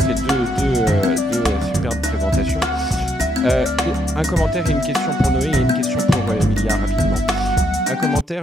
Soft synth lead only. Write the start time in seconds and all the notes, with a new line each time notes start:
Already playing: E5
0.30 F#5
0.88 E5
1.18 D5
2.04 E5
2.62 F#5
3.20 E5
3.50 D5
4.37 E5
4.95 F#5
5.53 E5
5.76 E5
5.83 D5
6.70 E5
7.29 F#5
7.87 G5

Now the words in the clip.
ces deux, euh, deux superbes présentations. Euh, un commentaire et une question pour Noé et une question pour Emilia rapidement. Un commentaire,